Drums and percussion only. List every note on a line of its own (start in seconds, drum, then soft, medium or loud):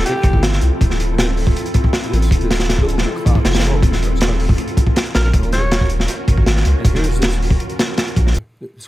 0.06 closed hi-hat medium
0.23 kick loud
0.23 closed hi-hat medium
0.33 kick medium
0.43 snare loud
0.43 closed hi-hat medium
0.53 snare medium
0.61 closed hi-hat medium
0.81 kick loud
0.81 closed hi-hat medium
0.90 snare soft
1.00 closed hi-hat medium
1.18 snare loud
1.18 closed hi-hat medium
1.37 open hi-hat medium
1.47 kick medium
1.56 closed hi-hat medium
1.66 closed hi-hat soft
1.74 kick medium
1.74 closed hi-hat medium
1.84 kick loud
1.93 snare loud
1.93 closed hi-hat medium
2.03 closed hi-hat soft
2.13 closed hi-hat medium
2.22 closed hi-hat soft
2.31 kick loud
2.31 closed hi-hat medium
2.41 closed hi-hat soft
2.51 snare loud
2.51 closed hi-hat medium
2.59 snare loud
2.59 closed hi-hat medium
2.69 snare loud
2.69 closed hi-hat medium
2.78 kick medium
2.88 closed hi-hat medium
2.98 snare medium
3.26 kick loud
3.26 closed hi-hat medium
3.35 kick medium
3.45 snare loud
3.45 closed hi-hat medium
3.54 snare loud
3.54 closed hi-hat medium
3.59 snare medium
3.59 closed hi-hat medium
3.64 closed hi-hat medium
3.83 kick loud
3.83 closed hi-hat medium
3.92 snare soft
4.03 closed hi-hat medium
4.21 snare loud
4.21 closed hi-hat medium
4.40 open hi-hat medium
4.49 kick loud
4.58 closed hi-hat loud
4.68 closed hi-hat soft
4.77 kick loud
4.77 closed hi-hat medium
4.87 kick loud
4.96 snare loud
4.96 closed hi-hat medium
5.06 closed hi-hat soft
5.15 snare loud
5.15 closed hi-hat medium
5.33 kick loud
5.33 closed hi-hat medium
5.43 closed hi-hat soft
5.52 snare soft
5.52 closed hi-hat medium
5.71 snare loud
5.71 closed hi-hat medium
5.81 kick medium
5.90 closed hi-hat medium
6.00 snare medium
6.08 closed hi-hat medium
6.28 kick medium
6.28 closed hi-hat medium
6.38 kick medium
6.46 snare loud
6.46 closed hi-hat medium
6.57 snare medium
6.65 closed hi-hat medium
6.85 kick loud
6.85 closed hi-hat medium
6.95 snare soft
7.04 closed hi-hat medium
7.22 snare loud
7.22 closed hi-hat medium
7.42 open hi-hat medium
7.50 kick loud
7.60 closed hi-hat medium
7.69 closed hi-hat soft
7.79 snare loud
7.79 closed hi-hat medium
7.98 snare loud
7.98 closed hi-hat loud
8.08 closed hi-hat soft
8.16 kick loud
8.16 closed hi-hat medium
8.27 snare soft
8.34 closed hi-hat medium